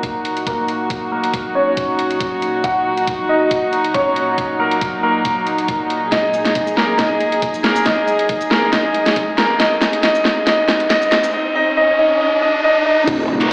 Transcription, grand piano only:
0, 0, Header, 1, 2, 480
1, 0, Start_track
1, 0, Key_signature, -6, "minor"
1, 0, Tempo, 434783
1, 995, Time_signature, 4, 2, 24, 8
1, 14933, End_track
2, 0, Start_track
2, 0, Title_t, "Grand piano"
2, 0, Program_c, 0, 0
2, 0, Note_on_c, 0, 58, 70
2, 0, Note_on_c, 0, 70, 88
2, 426, Note_off_c, 0, 70, 0
2, 427, Note_off_c, 0, 58, 0
2, 515, Note_on_c, 0, 58, 75
2, 515, Note_on_c, 0, 70, 88
2, 1147, Note_off_c, 0, 58, 0
2, 1147, Note_off_c, 0, 70, 0
2, 1234, Note_on_c, 0, 58, 75
2, 1235, Note_on_c, 0, 70, 86
2, 1508, Note_off_c, 0, 58, 0
2, 1508, Note_off_c, 0, 70, 0
2, 1713, Note_on_c, 0, 61, 75
2, 1714, Note_on_c, 0, 73, 94
2, 2826, Note_off_c, 0, 61, 0
2, 2826, Note_off_c, 0, 73, 0
2, 2915, Note_on_c, 0, 66, 70
2, 2915, Note_on_c, 0, 78, 93
2, 3547, Note_off_c, 0, 66, 0
2, 3547, Note_off_c, 0, 78, 0
2, 3633, Note_on_c, 0, 63, 72
2, 3634, Note_on_c, 0, 75, 88
2, 4266, Note_off_c, 0, 63, 0
2, 4266, Note_off_c, 0, 75, 0
2, 4354, Note_on_c, 0, 61, 76
2, 4354, Note_on_c, 0, 73, 91
2, 4986, Note_off_c, 0, 61, 0
2, 4986, Note_off_c, 0, 73, 0
2, 5075, Note_on_c, 0, 58, 74
2, 5075, Note_on_c, 0, 70, 94
2, 5348, Note_off_c, 0, 58, 0
2, 5348, Note_off_c, 0, 70, 0
2, 5555, Note_on_c, 0, 58, 72
2, 5555, Note_on_c, 0, 70, 92
2, 6667, Note_off_c, 0, 58, 0
2, 6667, Note_off_c, 0, 70, 0
2, 6755, Note_on_c, 0, 63, 65
2, 6755, Note_on_c, 0, 75, 85
2, 7387, Note_off_c, 0, 63, 0
2, 7387, Note_off_c, 0, 75, 0
2, 7473, Note_on_c, 0, 70, 87
2, 7474, Note_on_c, 0, 58, 69
2, 7697, Note_off_c, 0, 58, 0
2, 7697, Note_off_c, 0, 70, 0
2, 7715, Note_on_c, 0, 63, 66
2, 7715, Note_on_c, 0, 75, 86
2, 8346, Note_off_c, 0, 63, 0
2, 8347, Note_off_c, 0, 75, 0
2, 8435, Note_on_c, 0, 58, 71
2, 8435, Note_on_c, 0, 70, 89
2, 8657, Note_off_c, 0, 58, 0
2, 8657, Note_off_c, 0, 70, 0
2, 8674, Note_on_c, 0, 63, 69
2, 8674, Note_on_c, 0, 75, 86
2, 9306, Note_off_c, 0, 63, 0
2, 9306, Note_off_c, 0, 75, 0
2, 9395, Note_on_c, 0, 58, 73
2, 9395, Note_on_c, 0, 70, 88
2, 9617, Note_off_c, 0, 58, 0
2, 9617, Note_off_c, 0, 70, 0
2, 9634, Note_on_c, 0, 63, 71
2, 9634, Note_on_c, 0, 75, 89
2, 10266, Note_off_c, 0, 63, 0
2, 10266, Note_off_c, 0, 75, 0
2, 10354, Note_on_c, 0, 58, 74
2, 10354, Note_on_c, 0, 70, 92
2, 10577, Note_off_c, 0, 58, 0
2, 10577, Note_off_c, 0, 70, 0
2, 10595, Note_on_c, 0, 63, 70
2, 10595, Note_on_c, 0, 75, 92
2, 11057, Note_off_c, 0, 63, 0
2, 11057, Note_off_c, 0, 75, 0
2, 11075, Note_on_c, 0, 63, 76
2, 11075, Note_on_c, 0, 75, 93
2, 11537, Note_off_c, 0, 63, 0
2, 11537, Note_off_c, 0, 75, 0
2, 11556, Note_on_c, 0, 63, 75
2, 11556, Note_on_c, 0, 75, 97
2, 12018, Note_off_c, 0, 63, 0
2, 12018, Note_off_c, 0, 75, 0
2, 12036, Note_on_c, 0, 63, 74
2, 12036, Note_on_c, 0, 75, 99
2, 12498, Note_off_c, 0, 63, 0
2, 12498, Note_off_c, 0, 75, 0
2, 12515, Note_on_c, 0, 63, 73
2, 12515, Note_on_c, 0, 75, 96
2, 12737, Note_off_c, 0, 63, 0
2, 12737, Note_off_c, 0, 75, 0
2, 12756, Note_on_c, 0, 63, 80
2, 12756, Note_on_c, 0, 75, 105
2, 12978, Note_off_c, 0, 63, 0
2, 12978, Note_off_c, 0, 75, 0
2, 12995, Note_on_c, 0, 63, 76
2, 12995, Note_on_c, 0, 75, 99
2, 13217, Note_off_c, 0, 75, 0
2, 13218, Note_off_c, 0, 63, 0
2, 13235, Note_on_c, 0, 63, 80
2, 13235, Note_on_c, 0, 75, 103
2, 13457, Note_off_c, 0, 75, 0
2, 13458, Note_off_c, 0, 63, 0
2, 13476, Note_on_c, 0, 63, 73
2, 13476, Note_on_c, 0, 75, 98
2, 13698, Note_off_c, 0, 63, 0
2, 13698, Note_off_c, 0, 75, 0
2, 13715, Note_on_c, 0, 63, 78
2, 13716, Note_on_c, 0, 75, 98
2, 13938, Note_off_c, 0, 63, 0
2, 13938, Note_off_c, 0, 75, 0
2, 13955, Note_on_c, 0, 63, 81
2, 13956, Note_on_c, 0, 75, 105
2, 14177, Note_off_c, 0, 63, 0
2, 14178, Note_off_c, 0, 75, 0
2, 14195, Note_on_c, 0, 63, 80
2, 14195, Note_on_c, 0, 75, 100
2, 14417, Note_off_c, 0, 75, 0
2, 14418, Note_off_c, 0, 63, 0
2, 14933, End_track
0, 0, End_of_file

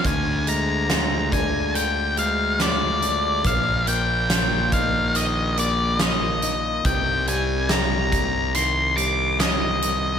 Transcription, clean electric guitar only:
0, 0, Header, 1, 2, 480
1, 0, Start_track
1, 0, Tempo, 851064
1, 25, Time_signature, 4, 2, 24, 8
1, 5745, End_track
2, 0, Start_track
2, 0, Title_t, "Clean electric guitar"
2, 0, Program_c, 0, 27
2, 25, Note_on_c, 0, 50, 55
2, 265, Note_on_c, 0, 56, 55
2, 505, Note_on_c, 0, 65, 55
2, 744, Note_on_c, 0, 62, 53
2, 977, Note_off_c, 0, 50, 0
2, 984, Note_on_c, 0, 50, 57
2, 1217, Note_off_c, 0, 56, 0
2, 1224, Note_on_c, 0, 56, 57
2, 1454, Note_off_c, 0, 65, 0
2, 1461, Note_on_c, 0, 65, 63
2, 1694, Note_off_c, 0, 62, 0
2, 1701, Note_on_c, 0, 62, 52
2, 1941, Note_on_c, 0, 46, 57
2, 1943, Note_off_c, 0, 62, 0
2, 1943, Note_off_c, 0, 65, 0
2, 1944, Note_off_c, 0, 50, 0
2, 1944, Note_off_c, 0, 56, 0
2, 2184, Note_on_c, 0, 58, 57
2, 2425, Note_on_c, 0, 65, 51
2, 2668, Note_on_c, 0, 63, 59
2, 2908, Note_on_c, 0, 51, 58
2, 3141, Note_off_c, 0, 58, 0
2, 3143, Note_off_c, 0, 46, 0
2, 3147, Note_on_c, 0, 58, 57
2, 3376, Note_off_c, 0, 65, 0
2, 3383, Note_on_c, 0, 65, 69
2, 3624, Note_off_c, 0, 63, 0
2, 3627, Note_on_c, 0, 63, 55
2, 3860, Note_on_c, 0, 48, 61
2, 3863, Note_off_c, 0, 65, 0
2, 3865, Note_off_c, 0, 51, 0
2, 3865, Note_off_c, 0, 58, 0
2, 4103, Note_on_c, 0, 55, 64
2, 4342, Note_on_c, 0, 67, 56
2, 4827, Note_on_c, 0, 51, 61
2, 5057, Note_off_c, 0, 55, 0
2, 5059, Note_on_c, 0, 55, 59
2, 5601, Note_off_c, 0, 63, 0
2, 5745, Note_off_c, 0, 48, 0
2, 5745, Note_off_c, 0, 51, 0
2, 5745, Note_off_c, 0, 55, 0
2, 5745, Note_off_c, 0, 67, 0
2, 5745, End_track
0, 0, End_of_file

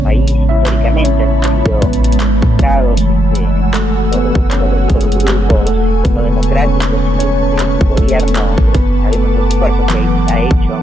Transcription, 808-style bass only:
0, 0, Header, 1, 2, 480
1, 0, Start_track
1, 0, Key_signature, 3, "major"
1, 0, Tempo, 769231
1, 1855, Time_signature, 4, 2, 24, 8
1, 6749, End_track
2, 0, Start_track
2, 0, Title_t, "808-style bass"
2, 0, Program_c, 0, 38
2, 0, Note_on_c, 0, 33, 104
2, 1010, Note_off_c, 0, 33, 0
2, 1035, Note_on_c, 0, 33, 99
2, 1131, Note_off_c, 0, 33, 0
2, 1137, Note_on_c, 0, 33, 99
2, 1379, Note_on_c, 0, 32, 101
2, 1389, Note_off_c, 0, 33, 0
2, 1510, Note_off_c, 0, 32, 0
2, 1514, Note_on_c, 0, 45, 99
2, 1611, Note_off_c, 0, 45, 0
2, 1618, Note_on_c, 0, 30, 102
2, 2691, Note_off_c, 0, 30, 0
2, 2718, Note_on_c, 0, 30, 101
2, 3043, Note_off_c, 0, 30, 0
2, 3057, Note_on_c, 0, 30, 99
2, 3420, Note_off_c, 0, 30, 0
2, 3433, Note_on_c, 0, 28, 95
2, 3761, Note_off_c, 0, 28, 0
2, 3776, Note_on_c, 0, 28, 102
2, 4850, Note_off_c, 0, 28, 0
2, 4875, Note_on_c, 0, 28, 99
2, 4971, Note_off_c, 0, 28, 0
2, 4977, Note_on_c, 0, 28, 98
2, 5340, Note_off_c, 0, 28, 0
2, 5355, Note_on_c, 0, 32, 91
2, 5451, Note_off_c, 0, 32, 0
2, 5458, Note_on_c, 0, 30, 104
2, 6531, Note_off_c, 0, 30, 0
2, 6559, Note_on_c, 0, 30, 94
2, 6654, Note_off_c, 0, 30, 0
2, 6749, End_track
0, 0, End_of_file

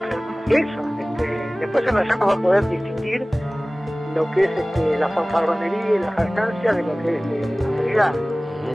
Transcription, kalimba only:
0, 0, Header, 1, 2, 480
1, 0, Start_track
1, 0, Tempo, 714286
1, 313, Time_signature, 4, 2, 24, 8
1, 5872, End_track
2, 0, Start_track
2, 0, Title_t, "Kalimba"
2, 0, Program_c, 0, 108
2, 0, Note_on_c, 0, 57, 69
2, 0, Note_on_c, 0, 69, 67
2, 0, Note_on_c, 0, 76, 62
2, 83, Note_on_c, 0, 81, 55
2, 200, Note_off_c, 0, 76, 0
2, 204, Note_off_c, 0, 69, 0
2, 283, Note_off_c, 0, 57, 0
2, 314, Note_on_c, 0, 57, 72
2, 318, Note_on_c, 0, 62, 72
2, 446, Note_off_c, 0, 81, 0
2, 556, Note_off_c, 0, 62, 0
2, 562, Note_on_c, 0, 82, 53
2, 683, Note_on_c, 0, 77, 54
2, 795, Note_off_c, 0, 82, 0
2, 801, Note_on_c, 0, 74, 61
2, 803, Note_on_c, 0, 82, 53
2, 925, Note_off_c, 0, 74, 0
2, 933, Note_on_c, 0, 74, 54
2, 1036, Note_off_c, 0, 77, 0
2, 1167, Note_off_c, 0, 82, 0
2, 1170, Note_on_c, 0, 70, 66
2, 1256, Note_off_c, 0, 57, 0
2, 1276, Note_on_c, 0, 57, 76
2, 1279, Note_off_c, 0, 70, 0
2, 1281, Note_off_c, 0, 74, 0
2, 1406, Note_on_c, 0, 69, 47
2, 1509, Note_off_c, 0, 57, 0
2, 1517, Note_on_c, 0, 57, 67
2, 1635, Note_off_c, 0, 69, 0
2, 1644, Note_on_c, 0, 69, 54
2, 1756, Note_off_c, 0, 57, 0
2, 1757, Note_on_c, 0, 76, 56
2, 1875, Note_off_c, 0, 69, 0
2, 1883, Note_on_c, 0, 69, 61
2, 2123, Note_off_c, 0, 69, 0
2, 2124, Note_off_c, 0, 76, 0
2, 2234, Note_on_c, 0, 50, 76
2, 2234, Note_on_c, 0, 74, 72
2, 2362, Note_on_c, 0, 82, 52
2, 2475, Note_off_c, 0, 74, 0
2, 2601, Note_on_c, 0, 69, 69
2, 2715, Note_off_c, 0, 82, 0
2, 2833, Note_on_c, 0, 81, 61
2, 2841, Note_off_c, 0, 69, 0
2, 2951, Note_on_c, 0, 69, 69
2, 3072, Note_on_c, 0, 79, 59
2, 3187, Note_on_c, 0, 74, 82
2, 3190, Note_off_c, 0, 81, 0
2, 3192, Note_off_c, 0, 69, 0
2, 3311, Note_on_c, 0, 77, 51
2, 3424, Note_off_c, 0, 79, 0
2, 3430, Note_off_c, 0, 74, 0
2, 3432, Note_on_c, 0, 79, 55
2, 3551, Note_off_c, 0, 77, 0
2, 3559, Note_on_c, 0, 77, 77
2, 3666, Note_off_c, 0, 77, 0
2, 3674, Note_on_c, 0, 77, 59
2, 3799, Note_off_c, 0, 79, 0
2, 3912, Note_on_c, 0, 74, 75
2, 4040, Note_off_c, 0, 77, 0
2, 4125, Note_off_c, 0, 50, 0
2, 4150, Note_on_c, 0, 55, 76
2, 4152, Note_off_c, 0, 74, 0
2, 4273, Note_on_c, 0, 76, 58
2, 4391, Note_off_c, 0, 55, 0
2, 4513, Note_on_c, 0, 62, 77
2, 4629, Note_off_c, 0, 76, 0
2, 4751, Note_on_c, 0, 74, 61
2, 4755, Note_off_c, 0, 62, 0
2, 4865, Note_on_c, 0, 62, 77
2, 4989, Note_on_c, 0, 73, 64
2, 5098, Note_on_c, 0, 67, 83
2, 5107, Note_off_c, 0, 74, 0
2, 5108, Note_off_c, 0, 62, 0
2, 5228, Note_on_c, 0, 70, 62
2, 5336, Note_off_c, 0, 73, 0
2, 5344, Note_off_c, 0, 67, 0
2, 5345, Note_on_c, 0, 73, 65
2, 5459, Note_off_c, 0, 70, 0
2, 5467, Note_on_c, 0, 70, 76
2, 5570, Note_off_c, 0, 70, 0
2, 5578, Note_on_c, 0, 70, 63
2, 5714, Note_off_c, 0, 73, 0
2, 5822, Note_on_c, 0, 67, 73
2, 5872, Note_off_c, 0, 67, 0
2, 5872, Note_off_c, 0, 70, 0
2, 5872, End_track
0, 0, End_of_file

